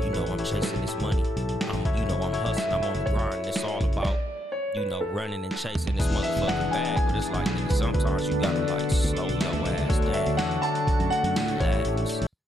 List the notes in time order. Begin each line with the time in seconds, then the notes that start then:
Already playing: A2 E4 G4 A4 C#5
0.02 closed hi-hat
0.13 A1 B4, closed hi-hat
0.26 closed hi-hat
0.39 E4 G4 A4 C#5, closed hi-hat
0.51 G1, closed hi-hat
0.62 A4, snare, closed hi-hat
0.75 B1, closed hi-hat
0.88 E4 G4 A4 E5, closed hi-hat
1.00 C#2, closed hi-hat
1.12 kick, closed hi-hat
1.24 closed hi-hat
1.36 B1 A5, closed hi-hat
1.49 closed hi-hat
1.61 G5, snare, closed hi-hat
1.73 A1, closed hi-hat
1.85 F#1 E4 F#4 A4 C#5 E5, kick, closed hi-hat
1.97 E1, closed hi-hat
2.09 F#1, closed hi-hat
2.22 closed hi-hat
2.33 E4 F#4 A4 C#5, closed hi-hat
2.46 A1, closed hi-hat
2.57 E5, snare, closed hi-hat
2.70 E1, closed hi-hat
2.82 E4 F#4 A4 C#5, closed hi-hat
2.95 F#1, closed hi-hat
3.06 F#1 C#5, kick, closed hi-hat
3.19 closed hi-hat
3.32 closed hi-hat
3.44 closed hi-hat
3.56 snare, closed hi-hat
3.68 closed hi-hat
3.80 F#1, kick, closed hi-hat
3.93 closed hi-hat
4.03 D5, kick, snare
4.52 C#5
4.77 B4
5.01 A4
5.51 snare
5.75 mid tom
5.87 floor tom
5.99 E1 E3 B3 D4 E4 G#4 B4, kick, closed hi-hat, crash
6.12 closed hi-hat
6.23 E5, closed hi-hat
6.36 E1, closed hi-hat
6.47 F#1 D4 E4 G#4 B4 F#5, snare, closed hi-hat
6.61 closed hi-hat
6.71 G#5, closed hi-hat
6.85 closed hi-hat
6.96 G#5, kick, closed hi-hat
7.09 G#1, closed hi-hat
7.22 closed hi-hat
7.34 G#1, closed hi-hat
7.46 B1, snare, closed hi-hat
7.58 closed hi-hat
7.70 C#2 B4, kick, closed hi-hat
7.83 closed hi-hat
7.94 D2 D3 D4 F#4 A4 B4, kick, closed hi-hat
8.07 closed hi-hat
8.19 closed hi-hat
8.31 D2, closed hi-hat
8.43 E2 D4 F#4 A4 B4 D5, snare, closed hi-hat, tambourine
8.56 closed hi-hat
8.68 closed hi-hat
8.79 closed hi-hat
8.92 kick, closed hi-hat
9.04 D2, closed hi-hat
9.17 closed hi-hat
9.29 B1, closed hi-hat
9.41 E5, snare, closed hi-hat, tambourine
9.53 D2, closed hi-hat
9.65 B1, closed hi-hat
9.77 C#2, closed hi-hat
9.89 D2 D3 A3 D4 F#4 A4 C#5, kick, closed hi-hat
10.02 closed hi-hat
10.14 E5, closed hi-hat
10.26 D2, closed hi-hat
10.37 E2 D4 F#4 A4 C#5 F#5, snare, closed hi-hat, tambourine
10.45 D5
10.51 closed hi-hat
10.62 A5, closed hi-hat
10.75 closed hi-hat
10.87 kick, closed hi-hat
10.99 F#2, closed hi-hat
11.10 F#5, closed hi-hat
11.23 F#2, closed hi-hat
11.36 A2, snare, closed hi-hat, tambourine
11.48 closed hi-hat
11.60 A1 A2 E4 G4 A4 C#5, kick, closed hi-hat
11.72 closed hi-hat
11.85 A1, closed hi-hat
11.97 closed hi-hat
12.09 closed hi-hat
12.21 A1, closed hi-hat